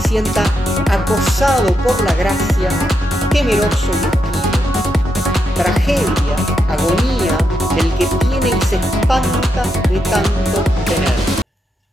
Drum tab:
HH |x-oxx-oxx-oxx-ox|x-oxx-oxx-oxx-ox|x-oxx-oxx-oxx-ox|x-oxx-oxx-oxx-ox|
CP |----x-------x---|----x-------x---|----x-------x---|----x-------x---|
SD |----------------|----------------|----------------|----------------|
BD |o---o---o---o---|o---o---o---o---|o---o---o---o---|o---o---o---o---|

HH |x-oxx-oxx-oxx-ox|x-oxx-oxx-oxx-ox|x-oxx-oxx-oxx-ox|
CP |----x-------x---|----x-------x---|----x-------x---|
SD |----------------|----------------|----------o-oooo|
BD |o---o---o---o---|o---o---o---o---|o---o---o---o---|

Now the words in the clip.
sienta acosado por la gracia, temeroso y esquivo. Tragedia, agonía del que tiene y se espanta de tanto tener.